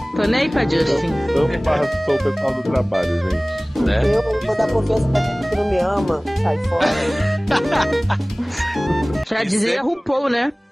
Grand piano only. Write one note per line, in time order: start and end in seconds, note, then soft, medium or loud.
0.02 0.11 B5 loud
0.13 0.50 D#3 medium
0.13 0.51 F3 medium
0.13 0.51 B3 medium
0.13 0.51 D4 medium
0.53 0.94 D3 medium
0.53 0.95 G3 medium
0.53 0.95 C4 medium
0.53 0.95 F4 medium
0.53 0.95 A#4 medium
1.09 1.36 D3 medium
1.09 1.36 G3 medium
1.09 1.36 C4 medium
1.09 1.36 F4 medium
1.09 1.36 A#4 medium
1.37 1.78 C3 medium
1.37 1.78 F3 medium
1.37 1.79 A#3 medium
1.37 1.79 D#4 medium
1.37 1.79 A4 medium
2.64 2.74 C3 medium
2.64 2.75 F3 medium
2.64 2.75 A#3 medium
2.64 2.75 D#4 medium
2.64 2.75 A4 medium
3.75 3.85 D#3 medium
3.75 3.86 A3 medium
3.75 3.86 D4 medium
3.75 3.86 G4 medium
3.75 3.86 C5 medium
4.58 4.95 D3 medium
4.58 4.95 G3 medium
4.58 4.96 C4 medium
4.58 4.96 F4 medium
4.58 4.96 A#4 medium
4.97 5.39 C3 medium
4.97 5.39 F3 medium
4.97 5.39 A#3 medium
4.97 5.39 D#4 medium
4.97 5.39 A4 medium
5.98 6.08 D3 medium
5.98 6.08 G3 medium
5.98 6.08 C4 medium
5.98 6.08 F4 medium
5.98 6.08 C5 medium
6.81 7.18 D#3 medium
6.81 7.18 A3 medium
6.81 7.18 D4 medium
6.81 7.18 G4 medium
6.81 7.19 C5 medium
7.49 7.89 D3 medium
7.49 7.89 G3 medium
7.49 7.89 C4 medium
7.49 7.90 F4 medium
7.49 7.90 A#4 medium
8.75 9.12 D3 medium
8.75 9.12 G3 medium
8.75 9.12 C4 medium
8.75 9.12 F4 medium
8.75 9.12 A4 medium